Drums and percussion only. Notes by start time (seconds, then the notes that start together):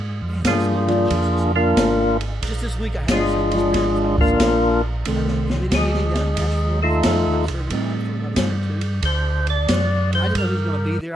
0.44 kick, snare, hi-hat pedal, ride
0.88 ride
1.10 kick, ride
1.77 kick, snare, hi-hat pedal, ride
2.21 ride
2.43 kick, ride
3.08 kick, snare, hi-hat pedal, ride
3.51 ride
3.74 kick, snare, ride
4.18 kick
4.40 kick, snare, hi-hat pedal, ride
5.05 kick, ride
5.28 snare
5.50 snare
5.71 kick, snare, hi-hat pedal, ride
5.94 snare
6.15 snare, ride
6.37 kick, ride
7.03 kick, snare, hi-hat pedal, ride
7.48 ride
7.70 kick, ride
8.36 kick, snare, hi-hat pedal, ride
8.81 ride
9.03 kick, ride
9.47 ride
9.68 kick, snare, hi-hat pedal, ride
10.13 ride
10.35 kick, ride